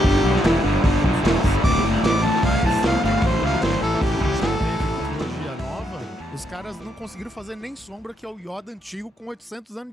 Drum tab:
HH |o---o---o---o---|o---o---o---o---|o---o---o---o---|o---o---o---o---|
SD |---oo-------o---|----o--o----o---|----o--o----o---|---oo-------o---|
BD |o-------o-o---o-|o-------o-o-----|o-------o-o---o-|o-------o-o-----|

HH |o---o---o---o---|o---o---o-------|
SD |---oo--o----o---|----o--o----o-o-|
BD |o-------o-o---o-|o-------o-o-----|